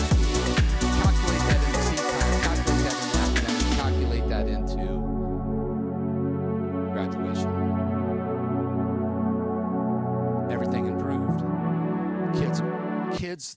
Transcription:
Already playing: analog synth pad F#4
0.11 supersaw synth B3 D4 F#4, analog synth pad D5 B5, kick, closed hi-hat, ride, shaker
0.23 closed hi-hat, shaker
0.34 detuned saw bass B1, open hi-hat, shaker
0.46 supersaw synth B3 D4 F#4, cross-stick, closed hi-hat, shaker
0.58 detuned saw bass B1, kick, clap, closed hi-hat, ride, shaker
0.69 closed hi-hat, shaker
0.81 detuned saw bass B1, supersaw synth B3 D4 F#4, open hi-hat, shaker
0.93 closed hi-hat, shaker
1.04 kick, closed hi-hat, ride, shaker
1.16 closed hi-hat, shaker
1.27 detuned saw bass B1, open hi-hat, shaker
1.39 detuned saw bass B1, supersaw synth B3 D4 F#4, closed hi-hat, shaker
1.51 kick, clap, closed hi-hat, ride, shaker
1.62 closed hi-hat
1.74 detuned saw bass B1, supersaw synth B3 D4 G#4, cross-stick, open hi-hat, shaker
1.86 closed hi-hat, shaker
1.97 supersaw synth B3 D4 F#4, closed hi-hat, ride, shaker
2.09 cross-stick, closed hi-hat, shaker
2.20 detuned saw bass B1, clap, open hi-hat, shaker
2.32 supersaw synth B3 D4 F#4, cross-stick, closed hi-hat, shaker
2.44 detuned saw bass B1, clap, closed hi-hat, ride, shaker
2.55 closed hi-hat, shaker
2.67 detuned saw bass B1, supersaw synth B3 D4 F#4, open hi-hat, shaker
2.79 closed hi-hat, shaker
2.90 supersaw synth B3 D4 F#4, closed hi-hat, ride, shaker
3.02 closed hi-hat, shaker
3.13 detuned saw bass B1, supersaw synth B3 D4 E4, open hi-hat, shaker
3.25 detuned saw bass B1, closed hi-hat, shaker
3.37 snare, clap, closed hi-hat, ride, shaker
3.48 supersaw synth B3 D4 A4, snare, closed hi-hat, shaker
3.60 detuned saw bass B1, snare, open hi-hat, shaker
3.72 snare, closed hi-hat, shaker
3.83 analog synth pad F#2 C#3 A3, supersaw synth A3 C#4 F#4, sub drop
7.55 analog synth pad B2, supersaw synth A3 C#4 F#4
11.27 supersaw synth E3 F#3 A3 D4 F#4, analog synth pad E3 F#3 D4

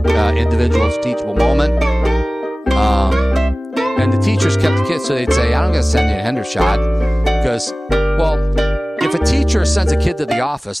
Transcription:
0.04 analog synth bass D#2, ukulele D#4 G4 A#4 D#5, resonator guitar played with a steel bar G4
0.09 resonator guitar played with a steel bar A#4
0.46 ukulele D#4 G4 D#5
0.55 resonator guitar played with a steel bar A4
0.70 ukulele D#4 G4 A#4, resonator guitar played with a steel bar A#4
0.75 resonator guitar played with a steel bar D5
1.12 ukulele D#4 G4
1.36 analog synth bass A#1, ukulele D#4 G4 A#4, resonator guitar played with a steel bar A#4 D5
1.77 ukulele D#4 G4 D#5, resonator guitar played with a steel bar A4
1.81 resonator guitar played with a steel bar C5
2.01 ukulele D#4 G4 A#4 D#5
2.05 resonator guitar played with a steel bar G4 A#4
2.43 ukulele D#4 G4 D#5
2.66 analog synth bass C2, ukulele C4 E4 G4 C5
2.71 resonator guitar played with a steel bar G4 C5
3.07 ukulele C4 E4 C5, resonator guitar played with a steel bar A#4
3.12 resonator guitar played with a steel bar D5
3.31 ukulele C4 E4 G4 C5
3.36 resonator guitar played with a steel bar C5 E5
3.73 ukulele C4 E4 C5, resonator guitar played with a steel bar A4
3.77 resonator guitar played with a steel bar C5
3.96 analog synth bass G2, ukulele C4 E4 G4 C5
4.37 ukulele C4 E4 C5
4.42 resonator guitar played with a steel bar G4 A#4
4.62 ukulele C4 E4 G4 C5, resonator guitar played with a steel bar G4 C5
5.04 ukulele C4 E4 C5
5.27 analog synth bass D2, ukulele D4 F#4 A4 C5, resonator guitar played with a steel bar A4 D5
5.68 ukulele D4 F#4 C5
5.93 ukulele D4 F#4 A4 C5
5.97 resonator guitar played with a steel bar D5 F#5
6.35 ukulele D4 F#4 C5
6.59 analog synth bass A1, ukulele D4 F#4 A4 C5, resonator guitar played with a steel bar A4 D5
7.00 ukulele D4 F#4 C5
7.07 resonator guitar played with a steel bar C5
7.24 ukulele D4 F#4 A4 C5, resonator guitar played with a steel bar D5 F#5
7.67 ukulele D4 F#4 C5
7.89 analog synth bass G1, ukulele D4 G4 A#4 D5, resonator guitar played with a steel bar G4 A#4
8.31 ukulele D4 G4 D5
8.55 ukulele D4 G4 A#4 D5, resonator guitar played with a steel bar A#4 D5
8.97 ukulele G4 D5, resonator guitar played with a steel bar G4
9.01 resonator guitar played with a steel bar D#4
9.20 analog synth bass D2, ukulele G4 A#4 D5
9.62 ukulele G4 D5
9.86 ukulele G4 A#4 D5
10.28 ukulele D4 G4 D5, resonator guitar played with a steel bar D5 F5

